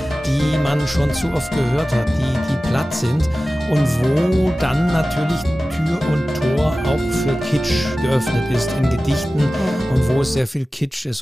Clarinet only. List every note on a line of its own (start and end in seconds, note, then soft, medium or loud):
0.11 0.37 D5 medium
0.39 0.91 C5 medium
0.95 1.15 C5 medium
1.15 1.23 G5 medium
1.22 1.81 F5 medium
1.79 1.91 D5 medium
1.92 2.32 D5 medium
2.34 2.89 D5 medium
3.20 3.45 C5 medium
3.46 4.04 D#5 medium
4.03 4.17 C5 medium
4.16 4.61 C#5 medium
4.59 5.43 F5 medium
5.44 5.72 C#5 medium
5.71 6.00 F5 medium
6.01 6.27 C5 medium
6.28 6.40 C5 medium
6.41 6.58 D5 medium
6.57 6.77 E5 medium
6.77 6.86 G5 medium
6.84 7.40 F5 medium
7.41 7.71 D5 medium
7.69 7.96 C5 medium
7.97 8.24 A5 medium
8.26 8.53 G5 medium
8.55 8.81 D5 medium
8.83 8.96 E5 medium
9.12 9.24 D5 medium
9.41 9.93 C5 medium
9.98 10.23 C5 medium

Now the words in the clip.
die man schon zu oft gehört hat, die, die platt sind und wo dann natürlich Tür und Tor auch für Kitsch geöffnet ist in Gedichten mhm. und wo es sehr viel Kitsch ist.